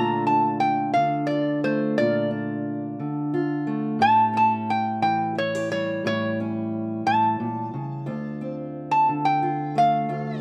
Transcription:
Already playing: A#2 D3 A3 D4 F4 A#5
0.27 D4 A5
0.60 G5
0.94 D3 F5
1.27 F4 D5
1.64 A3 C5
1.98 A#2 F4 D5
2.31 D4
2.99 D3
3.34 F4
3.67 A3
3.99 A2 G4 A5
4.33 C#4 A5
4.70 G5
5.02 E3 G5
5.35 E4 C#5
5.55 G4
5.71 G3 C#5
6.04 A2 G4 C#5
6.40 C#4
7.06 A2 A5
7.40 A#2
7.74 C#3
8.06 D2 F4
8.41 C4
8.91 A5
9.09 D3
9.25 G5
9.42 F4
9.75 A3 F5
10.09 D2 F4

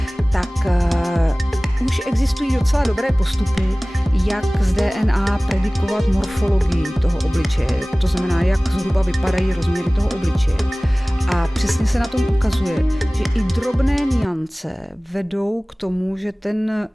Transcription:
Already playing: C4 G4 G5 C6
0.08 cabasa, claves
0.19 kick, percussion blips
0.32 C2, cabasa
0.43 closed hi-hat, percussion blips
0.56 C2, cabasa
0.67 kick
0.80 C2, cabasa
0.91 C2, closed hi-hat, percussion blips
1.04 cabasa
1.16 kick
1.29 cabasa
1.40 C2, closed hi-hat, claves
1.53 A#1, percussion blips, cabasa
1.64 finger snap, kick
1.77 cabasa, claves
1.88 D#2, closed hi-hat
2.01 cabasa, claves
2.12 kick
2.25 C2, cabasa
2.37 closed hi-hat
2.50 C2, cabasa
2.61 kick
2.74 C2, cabasa
2.85 C2, closed hi-hat, percussion blips
2.98 cabasa, claves
3.09 G1, kick
3.22 cabasa
3.33 A#1, closed hi-hat
3.46 C2, cabasa
3.58 finger snap, kick
3.71 cabasa
3.82 closed hi-hat, percussion blips
3.95 C2, cabasa, claves
4.06 kick
4.19 C2, cabasa
4.30 closed hi-hat, percussion blips
4.43 C2 G4, cabasa
4.54 kick
4.67 C2 D#6, cabasa
4.79 C2 A#4, closed hi-hat, percussion blips
4.92 A#4, cabasa
5.03 kick
5.16 cabasa
5.27 C2, closed hi-hat, percussion blips, claves
5.40 A#1, cabasa
5.51 finger snap, kick
5.64 cabasa, claves
5.75 D#2, closed hi-hat
5.88 A#4, cabasa, claves
6.00 A#4, kick
6.12 C2, cabasa
6.24 closed hi-hat
6.37 C2, cabasa
6.48 kick
6.61 C2, percussion blips, cabasa
6.72 C2, closed hi-hat, percussion blips
6.85 cabasa, claves
6.96 G1, kick
7.09 cabasa
7.20 A#1, closed hi-hat
7.33 C2, cabasa
7.45 finger snap, kick
7.58 C2, cabasa
7.69 C2, closed hi-hat, percussion blips
7.82 cabasa, claves
7.93 kick, percussion blips
8.06 C2, cabasa
8.17 closed hi-hat, percussion blips
8.30 C2, cabasa
8.41 kick
8.54 C2, cabasa
8.66 C2, closed hi-hat, percussion blips
8.79 cabasa
8.90 kick
9.03 cabasa
9.14 C2, closed hi-hat, claves
9.27 A#1, percussion blips, cabasa
9.38 finger snap, kick
9.51 cabasa, claves
9.62 D#2, closed hi-hat
9.75 cabasa, claves
9.87 kick
10.00 C2, cabasa
10.11 closed hi-hat, percussion blips
10.24 C2, cabasa
10.35 kick
10.48 C2, cabasa
10.59 C2, closed hi-hat, percussion blips
10.72 cabasa, claves
10.83 G1, kick
10.96 cabasa
11.07 A#1, closed hi-hat
11.20 C2, cabasa
11.32 finger snap, kick, cross-stick
11.45 cross-stick, cabasa
11.56 A#1, closed hi-hat, percussion blips
11.69 D#2, cross-stick, cabasa, claves
11.80 kick
11.93 C2, cabasa
12.04 closed hi-hat, percussion blips
12.17 C2 G4, cabasa
12.29 kick
12.41 C2 C6, cabasa
12.53 C2, closed hi-hat, percussion blips
12.66 cabasa
12.77 D#4, kick
12.90 cabasa
13.01 C2, closed hi-hat, percussion blips, claves
13.14 A#1, cabasa
13.25 finger snap, kick
13.38 cabasa, claves
13.50 D#2, closed hi-hat
13.62 cabasa, claves
13.74 kick
13.87 C2, cabasa
13.98 closed hi-hat
14.11 C2, cabasa

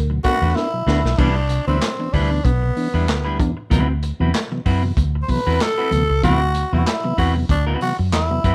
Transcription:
Already playing: D2
0.10 B2 F#3, muted clean electric guitar stroke
0.24 A3 B3 D4 F#4 B4, kick, closed hi-hat, cowbell
0.42 E2 A3 D4 F#4 B4
0.54 B3 D4 E4, muted clean electric guitar stroke, snare, cowbell
0.73 B2 F#3
0.86 D2 A3 B3 D4 F#4 B4, snare
1.04 B1, muted clean electric guitar stroke, snare
1.18 C2 E3 G3 B3 D4 E4 B4, kick, crash
1.36 muted clean electric guitar stroke
1.49 C3, muted clean electric guitar stroke, closed hi-hat
1.67 D2 E3 G3 B3 C4 D4 E4 B4
1.82 muted clean electric guitar stroke, snare, clap, closed hi-hat
1.99 E3 B3 D4, muted clean electric guitar stroke
2.13 D2 C3 G3 D4 E4 B4, kick, open hi-hat
2.31 E3 B3 D4, muted clean electric guitar stroke
2.45 B1 B3 D4, muted clean electric guitar stroke, kick, closed hi-hat
2.62 C3, muted clean electric guitar stroke
2.76 E3 B3 D4, open hi-hat
2.94 E2 G3 D4 E4 B4
3.08 D2, snare, clap, closed hi-hat
3.24 G3 D4 E4 B4
3.39 E2 E3 B3 D4, muted clean electric guitar stroke, kick, closed hi-hat
3.57 muted clean electric guitar stroke
3.70 D2 C3 E3 F#3 B3 C4 E4 F#4 B4, kick, closed hi-hat
3.89 muted clean electric guitar stroke
4.03 muted clean electric guitar stroke, closed hi-hat
4.20 E2 C3 E3 F#3 B3 C4 E4 F#4 B4
4.34 muted clean electric guitar stroke, snare, clap, closed hi-hat
4.51 C3 E3 F#3 B3, muted clean electric guitar stroke
4.66 F#2 C4 E4 F#4 B4, kick, open hi-hat
4.83 C3 E3 F#3 B3, muted clean electric guitar stroke
4.97 D2 F#3 B3, muted clean electric guitar stroke, kick, closed hi-hat
5.15 muted clean electric guitar stroke
5.23 C5
5.28 C3 E3 F#3 B3 B4, kick, open hi-hat
5.46 E2 C4 E4 F#4 B4
5.60 A4, muted clean electric guitar stroke, snare, clap, closed hi-hat
5.78 C4 E4 F#4 B4
5.91 D2 C3 E3 F#3 B3, closed hi-hat
6.10 C#2, muted clean electric guitar stroke
6.23 D2 C3 E3 F#3 B3 C4 E4 F#4 B4, kick, closed hi-hat
6.41 muted clean electric guitar stroke
6.55 muted clean electric guitar stroke, closed hi-hat
6.72 E2 C3 E3 F#3 B3 C4 E4 F#4 B4
6.79 F#4
6.86 E4, muted clean electric guitar stroke, snare, clap, closed hi-hat
7.04 C3 E3 F#3 B3, muted clean electric guitar stroke
7.18 E2 C4 E4 F#4 B4, kick, open hi-hat
7.35 C3 E3 F#3 B3, muted clean electric guitar stroke
7.49 D2 F#3 B3 D4, muted clean electric guitar stroke, kick, closed hi-hat
7.67 C4 E4 F#4 B4
7.81 C3 E3 F#3 B3 F#4, muted clean electric guitar stroke, open hi-hat
7.99 F#2, muted clean electric guitar stroke
8.13 E2 E4, muted clean electric guitar stroke, snare, clap, closed hi-hat
8.30 C3 E3 F#3 B3, muted clean electric guitar stroke
8.44 F#2 C4 E4 F#4 B4, kick, closed hi-hat

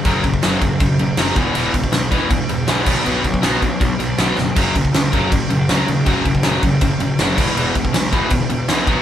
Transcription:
0.05 F#1 F#2 C#3 F#3, kick, crash
0.24 F#1 F#2 C#3, kick, crash
0.34 kick
0.43 F#1 F#2 C#3 F#3, snare, crash
0.61 F#1 F#2 C#3, kick, crash
0.80 F#1 F#2 C#3, kick, crash
0.99 F#1 F#2 C#3, crash
1.17 F#1 F#2 C#3 F#3, snare, crash
1.36 E1 E2 B2 E3, kick, crash
1.54 E1 E2 B2 E3, crash
1.73 E1 E2 B2, kick, crash
1.84 kick
1.92 B1 E2 B2, snare, crash
2.11 E1 E2 B2 E3, kick, crash
2.30 E1 E2 B2, kick, crash
2.49 E1 E2 B2, crash
2.67 B1 E2 B2 E3, snare, crash
2.86 B1 B2 F#3 B3, kick, crash
3.04 B1 B2 F#3 B3, crash
3.23 B1 B2 F#3, kick, crash
3.34 kick
3.42 B1 B2 F#3 B3, snare, crash
3.61 B1 B2 F#3, kick, crash
3.80 B1 B2 F#3, kick, crash
3.99 B1 B2 F#3, crash
4.18 B1 B2 F#3 B3, snare, crash
4.38 F#1 B2 F#3, snare
4.56 F#1 F#2 C#3 F#3, kick, crash
4.75 F#1 F#2 C#3, kick, crash
4.85 kick
4.94 C#2 F#2 C#3, snare, crash
5.12 F#1 F#2 C#3 F#3, kick, crash
5.30 F#1 F#2 C#3, kick, crash
5.50 F#1 F#2 C#3, crash
5.69 C#2 F#2 C#3 F#3, snare, crash
5.87 D#2 F#2 C#3, crash
6.05 F#1 F#2 C#3 F#3, kick, crash
6.24 F#1 F#2 C#3, kick, crash
6.35 kick
6.43 F#1 F#2 C#3 F#3, snare, crash
6.62 F#1 F#2 C#3, kick, crash
6.81 F#1 F#2 C#3, kick, crash
7.00 F#1 F#2 C#3, crash
7.19 F#1 F#2 C#3 F#3, snare, crash
7.37 E1 E2 B2 E3, kick, crash
7.56 E1 E2 B2 E3, crash
7.74 E1 E2 B2, kick, crash
7.85 kick
7.93 B1 E2 B2, snare, crash
8.11 E1 E2 B2 E3, kick, crash
8.30 E1 E2 B2, kick, crash
8.49 E1 E2 B2, crash
8.68 B1 E2 B2 E3, snare, crash
8.87 B1 B2 F#3 B3, kick, crash

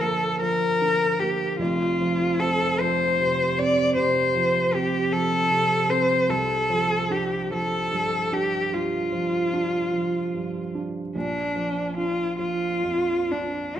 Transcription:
Already playing: D3 F3 A#3
0.01 A#3 A4
0.41 F3 A#4
0.82 D3
1.19 A#3 G4
1.59 F1 F2 F4
2.01 F3
2.39 C4 A4
2.80 F3 C5
3.20 C3
3.59 C4 D5
3.96 C3 C5
4.35 F3
4.73 C4 G4
5.12 F3 A4
5.50 C3
5.89 C4 C5
6.29 C2 A4
6.70 F3
7.10 D4 G4
7.51 F3 A4
7.92 G2
8.32 D4 G4
8.72 G2 F4
9.13 F3
9.53 D4
9.93 F3
10.34 G2
10.75 D4
11.16 A#1 D4
11.56 F3
11.97 D4 F4
12.39 F3 F4
12.84 F2
13.31 D4

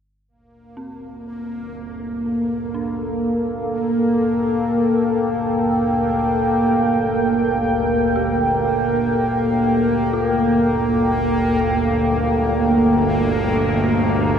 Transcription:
0.27 G1 D2 A#3
0.77 C4
1.70 A4
2.74 D4
3.52 G5
8.16 G4
10.13 F4

